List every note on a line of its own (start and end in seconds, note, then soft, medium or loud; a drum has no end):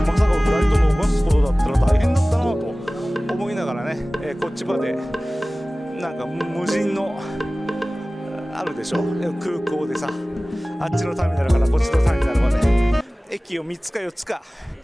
0.00 0.11 F1 loud
0.00 2.40 C3 medium
0.00 2.41 D#3 medium
0.00 0.35 F3 medium
0.00 2.42 F3 medium
0.00 2.40 G#3 medium
0.00 0.36 D#4 medium
0.00 2.40 D#4 medium
0.00 0.36 G#4 medium
0.00 0.36 G5 medium
0.05 1.15 G#4 loud
0.05 shaker medium
0.18 0.51 F1 loud
0.18 kick loud
0.18 high tom medium
0.18 shaker medium
0.33 high conga soft
0.33 shaker medium
0.45 1.32 F3 medium
0.45 1.33 D#4 medium
0.45 1.34 G#4 medium
0.45 1.33 G5 medium
0.45 high tom medium
0.45 shaker medium
0.61 0.93 G#1 medium
0.61 high tom medium
0.61 shaker medium
0.74 kick loud
0.74 mid tom medium
0.74 shaker medium
0.90 mid tom medium
0.90 shaker medium
1.03 1.32 D#1 medium
1.03 open hi-hat medium
1.03 high conga medium
1.03 low conga medium
1.03 shaker medium
1.19 shaker medium
1.30 1.64 F1 loud
1.30 kick loud
1.30 low conga medium
1.30 shaker medium
1.46 shaker medium
1.59 1.74 G#5 medium
1.59 high conga medium
1.59 shaker soft
1.75 1.96 G#1 medium
1.75 1.87 G5 medium
1.75 mid tom medium
1.75 shaker medium
1.87 2.02 D#5 medium
1.87 kick loud
1.87 floor tom loud
1.87 high conga medium
1.87 shaker medium
2.03 2.41 C#5 medium
2.03 floor tom medium
2.03 high conga medium
2.03 shaker medium
2.16 floor tom loud
2.16 open hi-hat medium
2.16 shaker medium
2.31 floor tom medium
2.31 shaker medium
2.42 4.68 C#3 medium
2.42 4.68 F3 medium
2.42 4.68 G#3 medium
2.42 4.65 A#3 medium
2.42 6.65 A#3 medium
2.42 4.66 F4 medium
2.42 4.68 F4 medium
2.42 4.67 G#4 medium
2.47 2.52 C5 medium
2.53 4.71 C#5 medium
2.88 cross-stick medium
3.16 cross-stick medium
3.29 cross-stick medium
4.14 cross-stick medium
4.42 cross-stick medium
4.68 8.91 D#3 medium
4.68 6.63 C4 medium
4.68 11.46 C4 medium
4.68 6.64 G4 medium
4.68 6.65 A#4 medium
4.68 11.46 G5 medium
4.73 4.79 C#5 medium
4.79 6.69 D#5 medium
5.14 cross-stick medium
5.42 cross-stick medium
6.41 cross-stick medium
6.66 8.90 G#3 medium
6.66 11.46 G#3 medium
6.66 8.91 D#4 medium
6.66 8.91 G4 medium
6.66 cross-stick medium
6.71 8.92 C5 medium
7.40 cross-stick medium
7.69 cross-stick medium
7.82 cross-stick medium
8.67 cross-stick medium
8.92 10.88 F3 medium
8.92 11.47 F3 medium
8.92 10.89 D#4 medium
8.92 11.47 D#4 medium
8.92 10.90 G4 medium
8.92 cross-stick medium
8.97 10.90 G#4 medium
9.67 cross-stick medium
9.95 cross-stick medium
10.08 cross-stick medium
10.37 high tom medium
10.52 high tom soft
10.65 10.91 G#5 medium
10.81 mid tom medium
10.92 11.49 F3 medium
10.92 11.50 D#4 medium
10.92 11.50 G4 medium
10.92 11.49 G#4 medium
10.92 11.19 F5 medium
10.92 mid tom medium
11.22 11.48 D#5 medium
11.22 floor tom medium
11.37 floor tom medium
11.48 11.83 A#1 loud
11.48 12.36 A#3 medium
11.48 12.37 F4 medium
11.48 12.37 G#4 medium
11.48 12.37 C#5 medium
11.48 kick loud
11.48 shaker medium
11.65 high conga soft
11.65 shaker medium
11.79 12.09 A#3 medium
11.93 12.25 A#1 medium
11.93 cross-stick medium
11.93 shaker medium
12.07 12.53 C#4 medium
12.07 kick loud
12.07 shaker medium
12.22 cross-stick medium
12.22 shaker medium
12.35 12.56 G#1 medium
12.35 high conga medium
12.35 low conga medium
12.35 shaker medium
12.51 12.66 D#4 loud
12.51 shaker medium
12.62 12.96 G#1 loud
12.62 13.01 A#3 medium
12.62 13.01 F4 medium
12.62 12.92 F4 loud
12.62 13.01 G#4 medium
12.62 13.01 C#5 medium
12.62 kick loud
12.62 low conga medium
12.62 shaker medium
12.78 shaker medium
12.92 13.01 D#4 loud
12.92 high conga medium